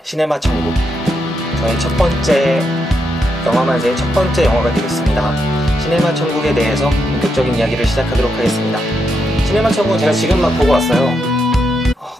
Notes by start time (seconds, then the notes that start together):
0.44 E2 E3 G3 B3 E4, kick, closed hi-hat
0.76 G3, kick, closed hi-hat
1.06 E3, snare, closed hi-hat
1.38 G3, closed hi-hat
1.53 C#2
1.68 B3, closed hi-hat
1.98 G3, kick, closed hi-hat
2.30 E3, snare, closed hi-hat
2.45 E3
2.60 B3, closed hi-hat
2.90 E2 E3 G3 B3 E4, kick, closed hi-hat
3.22 G3, kick, closed hi-hat
3.52 E3, snare, closed hi-hat
3.83 G3, closed hi-hat
3.98 C#2, snare
4.14 B3, closed hi-hat
4.45 G3, kick, closed hi-hat
4.76 E3, snare, closed hi-hat
4.90 E3
5.06 D2 D3 A3 D4 F#4, kick, closed hi-hat
5.37 D3, closed hi-hat
5.68 A3, kick, closed hi-hat
5.98 D3, snare, closed hi-hat
6.29 A3, closed hi-hat
6.45 C#2
6.60 D4, closed hi-hat
6.91 A3, kick, closed hi-hat
7.22 D3, snare, closed hi-hat
7.37 B1
7.53 D4, closed hi-hat
7.83 A1 A2 E3 A3 C#4 E4, kick, closed hi-hat
8.15 A3, kick, closed hi-hat
8.45 A2 E3, snare, closed hi-hat
8.77 A3, closed hi-hat
8.92 F#1
9.08 C#4, closed hi-hat
9.39 A3, kick, closed hi-hat
9.69 E3, snare, closed hi-hat
9.85 A2
10.00 C#4, closed hi-hat
10.30 E2 B2 E3 B3 E4, kick, crash
10.61 E2 B2 E3 B3 A4, kick, closed hi-hat
10.92 E2 B2 E3 B3 B4, snare, closed hi-hat
11.23 E2 B2 E3 B3, closed hi-hat
11.39 closed hi-hat
11.53 E2 B2 E3 B3 B4, kick, closed hi-hat
11.84 E2 B2 E3 B3, kick, closed hi-hat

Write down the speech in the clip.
시네마 천국. 저의 첫 번째 영화만세의 첫 번째 영화가 되겠습니다. 시네마 천국에 대해서 본격적인 이야기를 시작하도록 하겠습니다. 시네마 천국은 제가 지금 막 보고 왔어요. 어,